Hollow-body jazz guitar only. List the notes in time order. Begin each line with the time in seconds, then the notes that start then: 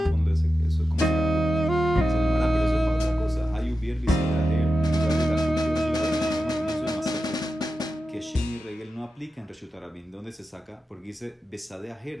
1.00 D#3 G3 C4 F4
1.95 G3 C4 F4
4.07 D#3 G3 C4 F4